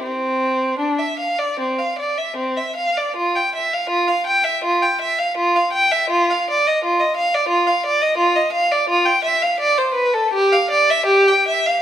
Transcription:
\new Staff \with { instrumentName = "Violin" } { \time 4/4 \key d \minor \tempo 4 = 81 c'4 d'16 e''16 f''16 d''16 c'16 f''16 d''16 e''16 c'16 e''16 f''16 d''16 | f'16 g''16 e''16 f''16 f'16 f''16 g''16 e''16 f'16 g''16 e''16 f''16 f'16 f''16 g''16 e''16 | f'16 f''16 d''16 ees''16 f'16 ees''16 f''16 d''16 f'16 f''16 d''16 ees''16 f'16 ees''16 f''16 d''16 | \key f \lydian f'16 g''16 e''16 f''16 d''16 c''16 b'16 a'16 g'16 f''16 d''16 e''16 g'16 g''16 e''16 f''16 | }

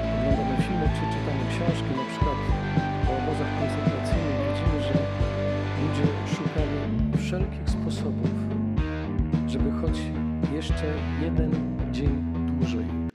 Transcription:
<<
  \new Staff \with { instrumentName = "Analog synth lead" } { \time 4/4 \key g \lydian \tempo 4 = 110 e''8 g''4 a''4 r4 b''8~ | b''8 g''4 fis''8 g''8 e''4 d''8 | d''4 d''2~ d''8 r8 | r1 |
r1 | r1 | }
  \new Staff \with { instrumentName = "Distorted electric guitar" } { \time 4/4 \key g \lydian <a, e a cis' e'>16 <a cis' e'>8 <a cis' e'>16 <a, e a cis' e'>8 <e a cis' e'>16 <a cis' e'>8 <a cis' e'>16 <e a cis' e'>16 <a cis' e'>16 <a, e a cis' e'>8 <e a cis' e'>16 <a cis' e'>16 | <g, d g b d'>16 <g b d'>8 <g b d'>16 <g, d g b d'>8 <d g b d'>16 <g b d'>8 <g b d'>16 <d g b d'>16 <g b d'>16 <g, d g b d'>8 <g, d g b d'>16 <g b d'>16 | <g, d g b d'>16 <g b d'>8 <g b d'>16 <g, d g b d'>8 <d g b d'>16 <g b d'>8 <g b d'>16 <d g b d'>16 <g b d'>16 <g, d g b d'>8 <d g b d'>16 <g b d'>16 | <g a d'>8 <g a>8 <g a>8 <g a>8 <g a>8 <g a>8 <g a>8 <g a>8 |
<ees bes ees'>8 <ees bes>8 <ees bes>8 <ees bes>8 <ees bes>8 <ees bes>8 <ees bes>8 <e b e'>8 | <e b e'>8 <e b>8 <e b>8 <e b>8 <e b>8 <e b>8 <e b>8 <e b>8 | }
  \new Staff \with { instrumentName = "Picked electric bass" } { \clef bass \time 4/4 \key g \lydian a,,8 a,,4 a,,2 r8 | g,,8 g,,4 g,,2 g,,8~ | g,,8 g,,4 g,,2 r8 | g,,8. d,8. d,8 g,,2 |
ees,8 g,16 ees,8. ees,8 ees,8 ees,4 e,8 | e,8. b,,8. b,,8 e,2 | }
  \new DrumStaff \with { instrumentName = "Drums" } \drummode { \time 4/4 hho8 <hho bd>8 <hho sn>8 <hho bd>8 hho8 hho8 <hho sn>8 hho8 | <hho bd>8 <hho bd>8 <hho sn>8 <hho bd>16 sn16 hho8 hho8 <hho sn>8 <cymc bd>8 | r8 <hho bd>8 <hho sn>8 <hho bd>8 hho8 hho8 <hho sn>8 sn16 sn16 | <cymc bd>8. bd16 <hho sn>8 bd8 <hho bd>4 <hho sn>4 |
<hho bd>8. bd16 <hho sn>8 bd8 <hho bd>4 <hho sn>8 bd8 | hho8. bd16 <hho sn>8 bd8 <hho bd>4 <hho sn>4 | }
>>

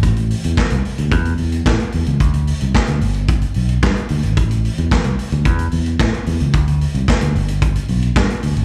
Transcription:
<<
  \new Staff \with { instrumentName = "Fingered electric bass" } { \clef bass \time 4/4 \key a \minor \tempo 4 = 111 a,,8. e,16 r16 c,16 r16 d,16 e,8 e,8 a,16 r16 e,16 cis,16 | d,8. c,16 r16 d,16 g,,4 b,,8 g,16 r16 d,16 gis,,16 | a,,8. e,16 r16 c,16 r16 d,16 e,8 e,8 a,16 r16 e,16 cis,16 | d,8. c,16 r16 d,16 g,,4 b,,8 g,16 r16 d,16 gis,,16 | }
  \new DrumStaff \with { instrumentName = "Drums" } \drummode { \time 4/4 <hh bd>16 hh16 hho16 hh16 <hc bd sn>16 hh16 hho16 hh16 <hh bd>16 hh16 hho16 hh16 <hc bd sn>16 hh16 hho16 hh16 | <hh bd>16 hh16 hho16 hh16 <hc bd sn>16 hh16 hho16 hh16 <hh bd>16 hh16 hho16 hh16 <hc bd sn>16 hh16 hho16 hh16 | <hh bd>16 hh16 hho16 hh16 <hc bd sn>16 hh16 hho16 hh16 <hh bd>16 hh16 hho16 hh16 <hc bd sn>16 hh16 hho16 hh16 | <hh bd>16 hh16 hho16 hh16 <hc bd sn>16 hh16 hho16 hh16 <hh bd>16 hh16 hho16 hh16 <hc bd sn>16 hh16 hho16 hh16 | }
>>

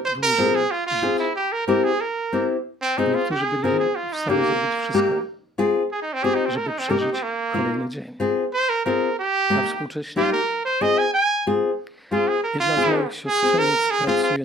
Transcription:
<<
  \new Staff \with { instrumentName = "Trumpet" } { \time 4/4 \key c \phrygian \tempo 4 = 184 c''8 bes'4 aes'8 f'8 f'4 e'8 | g'8 bes'8 bes'8 aes'8 bes'4. r8 | \key f \minor r8 c'8 ees'8 f'8 aes'4 bes'8 aes'8 | f'8 ees'8 bes2. |
r2 \tuplet 3/2 { aes'8 ees'8 c'8 aes'8 ees'8 c'8 } | \tuplet 3/2 { bes'8 ees'8 c'8 bes'8 ees'8 c'8 } bes2 | r2 c''8 bes'8 bes'4 | g'2 r4 f'8 bes'8~ |
bes'8 c''8 ees''8 aes''8 aes''4 r4 | r4 f'8 aes'8 bes'8 f'4. | r8 aes'4 bes'4 aes'8 f'8 f'8 | }
  \new Staff \with { instrumentName = "Nylon-string guitar" } { \time 4/4 \key c \phrygian r4 <c' f' aes'>8 r4. <c' f' aes'>8 r8 | r4 <c' e' g'>8 r4. <c' e' g'>8 r8 | \key f \minor r4 <c' f' aes'>8 r4. <c' f' aes'>8 r8 | r4 <bes ees' g'>8 r4. <bes ees' g'>8 r8 |
r4 <c' f' aes'>8 r4. <c' f' g'>8 r8 | r4 <bes ees' g'>8 r4. <bes ees' f'>8 r8 | r4 <c' f' aes'>8 r4. <c' f' aes'>8 r8 | r4 <bes ees' g'>8 r4. <bes ees' g'>8 r8 |
r4 <c' f' aes'>8 r4. <c' f' aes'>8 r8 | r4 <c' f' aes'>8 r4. <c' f' aes'>8 r8 | r4 <c' f' aes'>8 r4. <c' f' aes'>8 r8 | }
>>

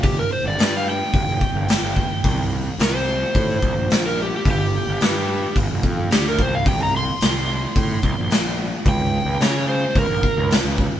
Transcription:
<<
  \new Staff \with { instrumentName = "Electric slide guitar" } { \time 4/4 \key bes \major \tempo 4 = 109 g'16 bes'16 c''16 d''8 f''16 g''2~ g''8~ | g''8 r8 bes'16 c''2 bes'16 g'16 g'16 | g'2 r4 g'16 bes'16 c''16 f''16 | g''16 bes''16 c'''2. r8 |
g''4 des''8 c''8 bes'4 r4 | }
  \new Staff \with { instrumentName = "Picked electric bass" } { \clef bass \time 4/4 \key bes \major f,,8. g,,16 g,4 g,,16 f,,16 r16 g,,8 g,,8 r16 | c,4 c,4 a,8 c,16 bes,,4~ bes,,16 | g,,8. g,,16 g,4 g,,16 f,,16 f,8 d,8 c,8 | c,4 c,4 a,8 c,16 bes,,4~ bes,,16 |
des,8. des,16 des4 des,16 bes,,16 r16 des,8 des,8 r16 | }
  \new DrumStaff \with { instrumentName = "Drums" } \drummode { \time 4/4 <hho bd>4 <hho sn>4 <hho bd>8 bd8 <hho sn>8 bd8 | <hho bd>4 <hho sn>4 <hho bd>8 bd8 <hho sn>4 | <hho bd>4 <hho sn>4 <hho bd>8 bd8 <hho sn>8 bd8 | <hho bd>4 <hho sn>4 <hho bd>8 bd8 <hho sn>4 |
<hho bd>4 <hho sn>4 <hho bd>8 bd8 <hho sn>8 bd8 | }
>>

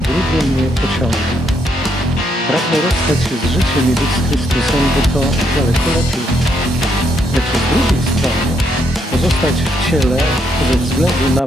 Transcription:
<<
  \new Staff \with { instrumentName = "Distorted electric guitar" } { \clef bass \time 4/4 \key e \minor \tempo 4 = 169 <e, b, e>4 <e, b,>8 <e, b,>8 <g, d g>8 <e, b,>8 <e, b, e>8 <e, b,>8 | <e, b,>8 <f, c f>8 <g, d g>8 <e, b,>8 <ais, eis ais>4 <e, b, e>8 <ais, f ais>8 | <e, b, e>8 <e, b,>8 r8 <e, b,>8 <f, c f>8 <e, b,>8 <g, d g>8 <e, b,>8 | <e, b,>8 <b, fis b>8 <e, b, e>4 <e, b,>8 <e, b,>8 <f, c f>8 <e, b,>8 |
<e, b, e>8 <e, b,>8 r8 <e, b,>8 <f, c f>8 <e, b,>8 <g, d g>8 <e, b,>8 | <e, b,>8 <b, fis b>8 <e, b, e>4 <e, b,>8 <e, b,>8 <f, c f>8 <e, b,>8 | <e, b, e>8 <e, b,>8 r8 <e, b,>8 <f, c f>8 <e, b,>8 <g, d g>8 <e, b,>8 | <e, b,>8 <b, fis b>8 <e, b, e>4 <e, b,>8 <e, b,>8 <f, c f>8 <e, b,>8 | }
  \new Staff \with { instrumentName = "Distorted electric guitar" } { \clef bass \time 4/4 \key e \minor <e, b, e>4 <e, b,>8 <e, b,>8 <g, d g>8 <e, b,>8 <e, b, e>8 <e, b,>8 | <e, b,>8 <f, c f>8 <g, d g>8 <e, b,>8 <ais, eis ais>4 <e, b, e>8 <ais, f ais>8 | <e, b, e>8 <e, b,>8 r8 <e, b,>8 <f, c f>8 <e, b,>8 <g, d g>8 <e, b,>8 | <e, b,>8 <b, fis b>8 <e, b, e>4 <e, b,>8 <e, b,>8 <f, c f>8 <e, b,>8 |
<e, b, e>8 <e, b,>8 r8 <e, b,>8 <f, c f>8 <e, b,>8 <g, d g>8 <e, b,>8 | <e, b,>8 <b, fis b>8 <e, b, e>4 <e, b,>8 <e, b,>8 <f, c f>8 <e, b,>8 | <e, b, e>8 <e, b,>8 r8 <e, b,>8 <f, c f>8 <e, b,>8 <g, d g>8 <e, b,>8 | <e, b,>8 <b, fis b>8 <e, b, e>4 <e, b,>8 <e, b,>8 <f, c f>8 <e, b,>8 | }
  \new Staff \with { instrumentName = "Picked electric bass" } { \clef bass \time 4/4 \key e \minor e,,4 e,,8 e,,8 g,,8 e,,8 e,,8 e,,8 | e,,8 f,,8 g,,8 e,,8 r2 | e,,8 e,,8 r8 e,,8 f,,8 e,,8 g,,8 e,,8 | r8 b,,8 e,,4 e,,8 e,,8 f,,8 e,,8 |
e,,8 e,,8 r8 e,,8 f,,8 e,,8 g,,8 e,,8 | e,,8 b,,8 e,,4 e,,8 e,,8 f,,8 e,,8 | e,,8 e,,8 r8 e,,8 f,,8 e,,8 g,,8 e,,8 | e,,8 b,,8 e,,4 e,,8 e,,8 f,,8 e,,8 | }
  \new DrumStaff \with { instrumentName = "Drums" } \drummode { \time 4/4 <hho bd>4 <hho sn>4 <hho bd>4 <hho sn>4 | <hho bd>8 bd8 <hho sn>4 r4 sn8 sn8 | <cymc bd>8 hho8 <hho sn>8 hho8 <hho bd>8 hho8 <hho sn>8 hho8 | <hho bd>8 <hho bd>8 <hho sn>8 hho8 <hho bd>8 hho16 sn16 <hho sn>8 hho8 |
<cymc bd>8 hho8 <hho sn>8 hho16 sn16 <hho bd>8 hho8 <hho sn>8 hho8 | <hho bd>8 <hho bd>8 <hho sn>8 hho16 sn16 <hho bd>8 hho16 sn16 <hho sn>8 hho8 | <cymc bd>8 hho8 <hho sn>8 hho16 sn16 <hho bd>8 hho8 <hho sn>8 hho8 | <hho bd>8 <hho bd>8 <hho sn>8 hho8 <hho bd>8 hho8 sn8 hho8 | }
>>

